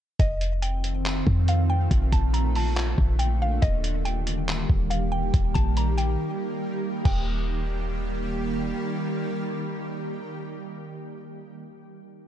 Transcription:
0.20 F1 D#3 A3 C4 F4 D#5, kick, closed hi-hat
0.41 closed hi-hat
0.62 G5, closed hi-hat
0.84 closed hi-hat
1.05 clap, closed hi-hat
1.27 F2, kick
1.48 F5, closed hi-hat
1.70 G5
1.91 A#1 D3 A#3, kick, closed hi-hat
2.12 A#1 A5, kick, closed hi-hat
2.34 A#5, closed hi-hat
2.55 A5, open hi-hat
2.76 clap, closed hi-hat
2.98 A#1, kick
3.19 G5, closed hi-hat
3.42 F5
3.62 D#1 D#3 G3 G4 D#5, kick, closed hi-hat
3.84 closed hi-hat
4.05 G5, closed hi-hat
4.27 closed hi-hat
4.48 clap, closed hi-hat
4.70 D#1, kick
4.90 F5, closed hi-hat
5.12 G5
5.34 D#1, kick, closed hi-hat
5.54 A#1 A5, kick, closed hi-hat
5.77 A#5, closed hi-hat
5.98 G5, closed hi-hat
7.05 D#1 D#3 G3 A#3 G4 G5, kick, crash

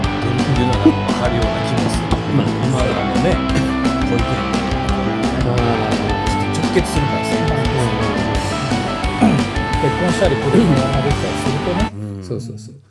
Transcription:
0.01 G1 G2 D3 G3 B3 D4 G4, kick, crash
0.07 G5
0.20 G1 G4 G5
0.38 G1, snare, crash
0.56 G1 A4 A5, kick
0.73 G1 B4 B5, kick, crash
1.08 G1, snare, crash
1.25 B1 E4 E5, kick
1.41 A1 A2 E3 A3 C#4 E4 A4, kick, crash
1.60 A1
1.76 A1, snare, crash
1.94 A1, kick
2.11 A1, kick, crash
2.26 G2
2.44 A1, snare
2.60 A1, snare
2.77 C2 C3 G3 C4 E4 G4 C5, kick, crash
2.82 G5
2.96 C2 F#4 F#5
3.14 C2, snare, crash
3.31 C2 E4 E5, kick
3.49 C2 C4 C5, kick, crash
3.68 D4 D5
3.83 C2 E4 E5, snare, crash
4.01 G2 G4 G5, kick
4.18 C2 C3 G3 C4 E4 G4 C5, kick, crash
4.37 C2
4.53 C2, snare, crash
4.71 C2, kick
4.88 C2, kick, crash
5.05 A2
5.22 C2, snare, crash
5.41 A1, kick
5.57 G1 G2 D3 G3 B3 D4 G4 G5, kick, crash
5.75 G1 G4 G5
5.91 G1, snare, crash
6.09 G1 A4 A5, kick
6.26 G1, kick, crash
6.43 G4 G5
6.61 G1, snare, crash
6.77 D2 G4 G5, kick
6.94 A1 A2 E3 A3 C#4 E4 A4 A5, kick, crash
7.13 A1
7.30 A1, snare, crash
7.48 A1, kick
7.63 D1 D2 A2 D3 A3 F#4, kick, crash
7.81 B1 B3 B4
7.98 D1 C#4 C#5, snare
8.14 D1 D4 D5
8.18 snare
8.34 G1 G2 D3 G3, kick, crash
8.52 D2 G2 D3 G3 E4 E5
8.68 G1 G2 D3 G3 F#4 F#5, snare, open hi-hat
8.86 G1 G2 D3 G3 E4 E5
9.02 G1 G2 D3 G3 F#4 F#5, kick, open hi-hat
9.19 G1 G2 D3 G3
9.27 G4 G5
9.37 G1 G2 D3 G3, snare, open hi-hat
9.53 E1 G2 D3 G3 A4 A5, kick
9.70 D1 D2 A2 D3, kick, open hi-hat
9.88 D1 D2 A2 D3
10.06 G#1 D2 A2 D3, snare, open hi-hat
10.22 A1 A2 E3 A3, kick
10.40 A1 A2 E3 A3, open hi-hat
10.56 C#2 A2 E3 A3
10.72 G1 A2 E3 A3 E4 E5, open hi-hat
10.77 A2 A3, snare
10.90 A1 A2 E3 A3, kick
10.94 A2
11.07 G1 G2 D3 G3 G4 G5
11.11 kick, crash
11.25 D2 G2 D3 G3
11.43 G1 G2 D3 G3, snare, open hi-hat
11.60 G1 G2 D3 G3
11.76 G1 G2 D3 G3 A4 A5, kick, open hi-hat

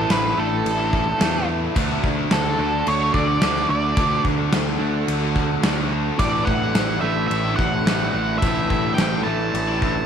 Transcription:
Already playing: A2 E3 A3 D4 E4 A4
0.08 A1 A2 E3 A3 D4 E4 B4, snare, crash
0.36 A1 A2 E3 A3 D4 E4 A4
0.51 muted overdriven electric guitar stroke
0.66 A1, crash
0.77 A3 D4 E4
0.91 E3 A3 D4 E4, kick
1.05 muted overdriven electric guitar stroke
1.18 E2 A2 E3 A3 D4 E4, snare, crash
1.46 E3 A3 D4 E4
1.74 D2 D3 A3 D4 F#4 A4, kick, crash
2.04 D2, kick
2.15 A3 D4 F#4
2.30 D2 D3 A3 D4 F#4 A4, snare, crash
2.57 D2 D3 A3 D4 F#4
2.72 muted overdriven electric guitar stroke
2.87 D2 C#5, crash
2.98 A3 D4 F#4
3.12 D2 D3 A3 D4 F#4 D5, kick
3.28 muted overdriven electric guitar stroke
3.40 D2 D3 A3 D4 F#4, snare, crash
3.56 snare
3.68 D2 D3 A3 D4 F#4 D5
3.96 D2 D3 A3 D4 F#4 A4, kick, crash
4.24 D2, kick
4.37 A3 D4 F#4
4.51 D2 D3 A3 D4 F#4, snare, crash
4.79 D2 D3 A3 D4 F#4
4.93 muted overdriven electric guitar stroke
5.08 D2, crash
5.20 A3 D4 F#4
5.33 D3 A3 D4 F#4, kick
5.49 muted overdriven electric guitar stroke
5.61 D2 D3 A3 D4 F#4, snare, crash
5.90 D3 A3 D4 F#4
6.17 A1 A2 D3 E3 A3 D4 E4 A4 D5, kick, crash
6.45 A1 F#5, kick
6.60 A3 D4 E4
6.74 A1 A2 D3 A3 D4 E4, snare, crash
7.01 A1 A2 D3 E3 A3 D4 E4 E5
7.16 muted overdriven electric guitar stroke
7.28 A1 E5, crash
7.44 A3 D4 E4
7.56 A1 D3 A3 D4 F#5, kick
7.61 E4
7.72 muted overdriven electric guitar stroke
7.86 A1 A2 D3 E3 A3 D4 E4, snare, crash
8.13 A1 D3 A3 D4 E4
8.38 A2 A3 D4 E4 A4 E5
8.42 A1 D3 E3 A3 D4 E4, kick, crash
8.70 A1, kick
8.84 A3 D4 E4
8.94 A2 D3 G5
8.98 A1 A3 D4 E4, snare, crash
9.24 A1 D3 E3 A3 D4 A5
9.28 A2 E4
9.40 muted overdriven electric guitar stroke
9.54 A1, crash
9.68 A3 D4 E4
9.81 D3 A3 D4 E4, kick
9.96 muted overdriven electric guitar stroke

